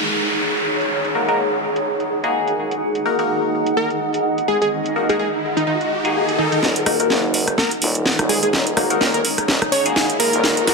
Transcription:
0.00 1.12 A#3 medium
0.00 1.13 D#4 medium
0.00 6.61 D#4 medium
0.00 1.12 F#4 medium
0.00 6.63 G#4 medium
0.00 1.13 A#4 loud
0.00 2.77 C#5 medium
0.00 10.73 F#5 medium
0.00 downlifter medium
0.09 closed hi-hat soft
0.33 closed hi-hat medium
0.57 closed hi-hat medium
0.81 closed hi-hat medium
1.05 closed hi-hat soft
1.15 1.27 A#3 medium
1.15 1.27 D#4 medium
1.15 1.27 F#4 medium
1.15 1.27 A#4 medium
1.28 1.41 A#3 medium
1.28 1.41 D#4 medium
1.28 1.41 F#4 medium
1.28 1.41 A#4 loud
1.28 closed hi-hat medium
1.76 closed hi-hat medium
2.00 closed hi-hat soft
2.24 3.03 A#3 medium
2.24 3.03 D#4 medium
2.24 3.03 F#4 medium
2.24 3.03 G#4 medium
2.24 closed hi-hat medium
2.48 closed hi-hat soft
2.62 6.63 D#5 medium
2.71 closed hi-hat medium
2.82 riser medium
2.95 closed hi-hat soft
3.05 3.16 A#3 medium
3.05 3.16 D#4 medium
3.05 3.16 F#4 medium
3.05 3.16 A#4 loud
3.19 4.93 A#3 medium
3.19 4.94 D#4 medium
3.19 4.94 F#4 medium
3.19 4.93 A#4 medium
3.19 closed hi-hat medium
3.66 closed hi-hat medium
3.77 3.89 A#4 medium
3.90 closed hi-hat soft
4.14 closed hi-hat medium
4.38 closed hi-hat soft
4.48 4.57 G#4 medium
4.62 4.68 G#4 medium
4.62 closed hi-hat medium
4.86 closed hi-hat soft
4.96 5.07 A#3 medium
4.96 5.07 D#4 medium
4.96 5.07 F#4 medium
4.96 5.07 A#4 medium
5.09 5.22 A#3 medium
5.09 5.22 D#4 medium
5.09 5.22 F#4 medium
5.09 5.16 G#4 medium
5.09 5.22 A#4 loud
5.09 closed hi-hat medium
5.19 5.28 G#4 medium
5.57 5.64 D#4 medium
5.57 closed hi-hat medium
5.67 5.76 D#4 medium
5.81 closed hi-hat soft
6.05 6.61 A#3 medium
6.05 6.61 D#4 medium
6.05 6.61 F#4 medium
6.05 6.61 G#4 loud
6.05 closed hi-hat medium
6.29 closed hi-hat soft
6.38 6.47 D#4 medium
6.52 6.59 D#4 medium
6.52 closed hi-hat medium
6.63 7.09 D#1 medium
6.63 10.73 D#4 loud
6.63 snare soft
6.63 riser medium
6.76 closed hi-hat medium
6.86 6.97 A#3 medium
6.86 6.97 D#4 medium
6.86 6.97 F#4 medium
6.86 6.97 A#4 loud
6.86 cross-stick medium
6.86 open hi-hat loud
7.00 8.74 A#3 medium
7.00 8.74 D#4 medium
7.00 8.74 F#4 medium
7.00 10.73 G#4 medium
7.00 8.74 A#4 loud
7.00 closed hi-hat medium
7.10 7.56 F#1 loud
7.10 snare soft
7.30 10.49 C#5 medium
7.34 open hi-hat loud
7.48 cross-stick medium
7.48 closed hi-hat medium
7.58 7.70 A#4 medium
7.58 snare medium
7.71 closed hi-hat soft
7.82 8.17 D#1 loud
7.82 open hi-hat loud
7.95 closed hi-hat medium
8.06 snare medium
8.19 8.51 D#1 loud
8.19 cross-stick medium
8.19 closed hi-hat medium
8.29 8.38 G#4 medium
8.29 open hi-hat loud
8.43 8.49 G#4 medium
8.43 closed hi-hat medium
8.53 8.99 D#1 medium
8.53 snare medium
8.67 closed hi-hat soft
8.77 8.88 A#3 medium
8.77 8.88 D#4 medium
8.77 8.88 F#4 medium
8.77 8.88 A#4 medium
8.77 cross-stick medium
8.77 open hi-hat loud
8.90 9.03 A#3 medium
8.90 9.03 D#4 medium
8.90 9.03 F#4 medium
8.90 9.03 A#4 loud
8.90 closed hi-hat medium
9.01 9.23 D#1 medium
9.01 9.09 A#4 medium
9.01 snare medium
9.14 9.21 A#4 medium
9.14 closed hi-hat soft
9.25 open hi-hat loud
9.38 cross-stick medium
9.38 closed hi-hat medium
9.48 9.60 D#1 loud
9.48 snare medium
9.62 cross-stick medium
9.62 closed hi-hat soft
9.72 9.84 C#5 medium
9.72 open hi-hat loud
9.86 10.44 A#3 medium
9.86 10.44 D#4 medium
9.86 10.44 F#4 medium
9.86 10.44 G#4 loud
9.86 closed hi-hat medium
9.96 snare medium
10.10 closed hi-hat medium
10.20 10.73 A#4 loud
10.20 open hi-hat loud
10.33 10.42 D#1 medium
10.33 10.73 D#5 medium
10.33 closed hi-hat medium
10.44 10.73 D#1 loud
10.44 snare medium
10.57 closed hi-hat medium
10.67 10.73 A#3 medium
10.67 10.73 D#4 medium
10.67 10.73 F#4 medium
10.67 10.73 A#4 medium
10.67 snare medium
10.67 open hi-hat loud

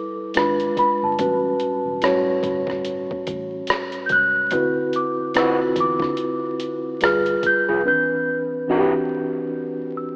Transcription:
0.00 0.16 G3 medium
0.00 0.16 E4 medium
0.00 0.16 A4 medium
0.00 0.17 B4 medium
0.00 0.39 D6 medium
0.34 0.70 G#1 medium
0.34 1.09 G#3 medium
0.34 1.09 D4 medium
0.34 1.10 F4 medium
0.34 1.10 B4 medium
0.34 0.78 B5 medium
0.34 cross-stick loud
0.34 closed hi-hat medium
0.60 closed hi-hat soft
0.77 1.03 B5 medium
0.77 kick medium
0.77 closed hi-hat medium
1.03 1.16 G1 medium
1.03 3.48 A5 medium
1.19 1.53 A1 medium
1.19 1.93 A2 medium
1.19 1.93 G3 medium
1.19 1.93 C#4 medium
1.19 1.94 F#4 medium
1.19 1.94 B4 medium
1.19 kick medium
1.19 closed hi-hat medium
1.60 closed hi-hat medium
1.86 1.99 E1 medium
2.02 3.49 A2 medium
2.02 3.50 G3 medium
2.02 3.50 C#4 medium
2.02 3.50 F#4 medium
2.02 3.50 C#5 medium
2.02 cross-stick medium
2.02 closed hi-hat medium
2.27 muted fingered electric bass stroke soft
2.43 3.11 G1 medium
2.43 kick medium
2.43 closed hi-hat medium
2.67 kick medium
2.67 cross-stick soft
2.85 closed hi-hat medium
3.11 kick medium
3.27 3.61 A1 medium
3.27 kick medium
3.27 closed hi-hat medium
3.67 cross-stick loud
3.67 closed hi-hat medium
3.92 closed hi-hat soft
4.06 4.11 G6 medium
4.06 kick medium
4.06 closed hi-hat medium
4.11 4.53 C#2 medium
4.11 4.97 F#6 medium
4.51 5.05 D2 medium
4.51 5.26 D3 medium
4.51 5.26 C4 medium
4.51 5.26 E4 medium
4.51 5.26 F#4 medium
4.51 5.27 B4 medium
4.51 kick medium
4.51 closed hi-hat medium
4.93 5.38 D6 medium
4.93 closed hi-hat soft
5.19 muted fingered electric bass stroke soft
5.34 6.82 D3 medium
5.34 6.82 C4 medium
5.34 5.58 C4 medium
5.34 6.83 E4 medium
5.34 5.43 F4 soft
5.34 5.58 F#4 medium
5.34 6.83 B4 medium
5.34 5.59 B4 medium
5.34 cross-stick medium
5.34 closed hi-hat medium
5.38 5.79 E6 medium
5.43 6.86 F#4 medium
5.76 5.96 E2 medium
5.76 kick medium
5.76 closed hi-hat medium
5.80 7.07 D6 medium
6.00 6.15 D3 loud
6.00 kick medium
6.00 cross-stick soft
6.17 closed hi-hat medium
6.60 closed hi-hat medium
7.01 7.36 G1 medium
7.01 7.76 G3 medium
7.01 7.76 F4 medium
7.01 7.76 G#4 medium
7.01 7.76 B4 medium
7.01 cross-stick loud
7.01 closed hi-hat medium
7.05 7.46 F6 medium
7.26 closed hi-hat soft
7.43 7.87 G6 loud
7.43 kick medium
7.43 closed hi-hat medium
7.69 7.83 F1 medium
7.69 7.82 F4 soft
7.69 7.81 G#4 soft
7.69 7.81 B4 medium
7.85 7.92 D#3 soft
7.85 8.59 C4 medium
7.85 8.59 D4 medium
7.85 8.60 B4 medium
7.85 10.15 G6 medium
7.91 8.62 E3 medium
8.68 10.15 E3 medium
8.68 10.15 C4 medium
8.68 10.15 D4 medium
8.68 8.92 E4 medium
8.68 8.76 F#4 medium
8.68 8.93 G4 medium
8.68 8.93 B4 medium
8.77 10.15 G4 medium
9.97 10.15 E6 medium

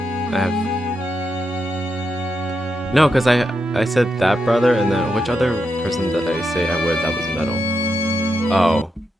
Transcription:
0.00 3.10 F#2 soft
0.00 0.31 B3 soft
0.00 0.97 G#4 soft
0.00 1.02 G#5 medium
0.29 0.66 A3 soft
0.65 1.01 B3 soft
0.98 2.06 C#4 soft
0.98 3.09 F#4 soft
0.98 3.15 F#5 medium
2.09 3.13 C#4 soft
3.14 5.26 B2 soft
3.14 3.53 D4 soft
3.51 3.88 E4 soft
3.86 4.22 F#4 soft
4.22 4.60 F#4 soft
4.22 5.25 G#4 soft
4.22 5.31 G#5 medium
4.59 4.96 E4 soft
4.94 5.29 D4 soft
5.29 7.36 E2 soft
5.29 5.66 C#4 soft
5.29 6.35 B4 medium
5.29 6.36 B5 medium
5.64 6.02 B3 soft
6.00 6.34 E4 medium
6.34 6.71 D4 soft
6.34 7.38 D5 medium
6.34 7.41 D6 medium
6.69 7.06 C#4 soft
7.04 7.41 B3 soft
7.38 8.82 F#2 medium
7.38 8.82 A3 soft
7.38 8.42 C#5 medium
7.38 8.45 C#6 medium
8.45 8.82 B4 medium
8.45 8.82 B5 medium

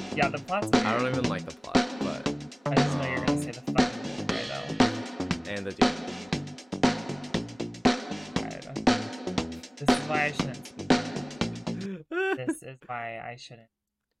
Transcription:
0.11 0.21 G#1 loud
0.11 closed hi-hat soft
0.22 0.43 A1 loud
0.22 kick loud
0.22 closed hi-hat loud
0.37 closed hi-hat soft
0.48 closed hi-hat medium
0.62 0.71 A2 medium
0.62 closed hi-hat medium
0.73 0.94 A2 loud
0.73 kick loud
0.73 snare loud
0.88 closed hi-hat medium
0.99 closed hi-hat medium
1.13 1.22 F#2 medium
1.13 closed hi-hat medium
1.24 1.45 E2 loud
1.24 kick loud
1.24 closed hi-hat loud
1.39 closed hi-hat soft
1.50 closed hi-hat medium
1.64 closed hi-hat soft
1.75 kick loud
1.75 snare loud
1.90 closed hi-hat soft
2.01 2.22 C#2 medium
2.01 open hi-hat medium
2.15 closed hi-hat soft
2.26 2.47 D2 loud
2.26 kick loud
2.26 closed hi-hat loud
2.40 closed hi-hat soft
2.52 closed hi-hat medium
2.66 2.75 D3 loud
2.66 closed hi-hat medium
2.77 2.98 D3 loud
2.77 kick loud
2.77 snare loud
2.92 closed hi-hat medium
3.03 closed hi-hat medium
3.17 3.26 D2 medium
3.17 closed hi-hat medium
3.28 3.49 D3 loud
3.28 kick loud
3.28 closed hi-hat loud
3.42 closed hi-hat soft
3.53 closed hi-hat medium
3.67 3.77 D2 medium
3.67 closed hi-hat medium
3.78 3.90 A1 medium
3.78 kick loud
3.78 snare loud
3.93 closed hi-hat medium
4.04 4.16 G1 medium
4.04 open hi-hat medium
4.18 4.27 G#1 loud
4.18 closed hi-hat soft
4.29 4.50 A1 loud
4.29 kick loud
4.29 crash loud
4.44 closed hi-hat medium
4.55 closed hi-hat medium
4.69 4.78 A1 medium
4.69 closed hi-hat medium
4.80 5.01 A2 loud
4.80 kick loud
4.80 snare loud
4.95 closed hi-hat medium
5.06 closed hi-hat medium
5.20 5.32 F#2 medium
5.20 closed hi-hat medium
5.31 5.52 E2 loud
5.31 kick loud
5.31 closed hi-hat loud
5.45 closed hi-hat soft
5.56 closed hi-hat medium
5.70 closed hi-hat medium
5.81 6.03 A1 medium
5.81 kick loud
5.81 snare loud
5.96 closed hi-hat soft
6.07 6.28 F#1 medium
6.07 open hi-hat medium
6.22 closed hi-hat soft
6.33 6.54 G1 loud
6.33 kick loud
6.33 closed hi-hat loud
6.47 closed hi-hat soft
6.58 closed hi-hat medium
6.72 6.82 G1 medium
6.72 closed hi-hat medium
6.83 7.05 A1 loud
6.83 kick loud
6.83 snare loud
6.98 closed hi-hat medium
7.09 7.30 G1 medium
7.09 closed hi-hat medium
7.24 closed hi-hat medium
7.34 7.55 A#1 loud
7.34 kick loud
7.34 closed hi-hat loud
7.49 closed hi-hat medium
7.60 7.81 A#1 medium
7.60 closed hi-hat medium
7.74 closed hi-hat medium
7.85 kick loud
7.85 snare loud
8.00 closed hi-hat medium
8.10 8.32 G#1 medium
8.10 open hi-hat medium
8.25 closed hi-hat soft
8.36 8.57 A1 loud
8.36 kick loud
8.36 closed hi-hat loud
8.51 closed hi-hat medium
8.62 closed hi-hat medium
8.76 8.85 A1 loud
8.76 closed hi-hat medium
8.87 9.08 A2 loud
8.87 kick loud
8.87 snare loud
9.02 closed hi-hat medium
9.13 closed hi-hat medium
9.27 9.36 F#2 medium
9.27 closed hi-hat medium
9.38 9.59 E2 loud
9.38 kick loud
9.38 closed hi-hat loud
9.52 closed hi-hat medium
9.63 closed hi-hat medium
9.77 closed hi-hat medium
9.88 10.10 A1 medium
9.88 kick loud
9.88 snare loud
10.03 closed hi-hat soft
10.14 10.35 F#1 medium
10.14 open hi-hat medium
10.28 closed hi-hat soft
10.39 10.61 G1 loud
10.39 kick loud
10.39 closed hi-hat loud
10.54 closed hi-hat soft
10.65 closed hi-hat medium
10.79 10.88 G1 loud
10.79 closed hi-hat medium
10.90 11.11 A1 medium
10.90 kick loud
10.90 snare loud
11.05 closed hi-hat medium
11.15 11.37 G1 medium
11.15 closed hi-hat medium
11.31 closed hi-hat medium
11.41 11.62 A#1 loud
11.41 kick loud
11.41 closed hi-hat loud
11.55 closed hi-hat medium
11.67 11.86 A#1 loud
11.67 closed hi-hat medium
11.81 closed hi-hat medium

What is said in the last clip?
Yeah, the plot's weird. I don't even like the plot, but I just know you're gonna say um, the fucking wolf guy though. and the deer. I, this is why I shouldn't. This is why I shouldn't.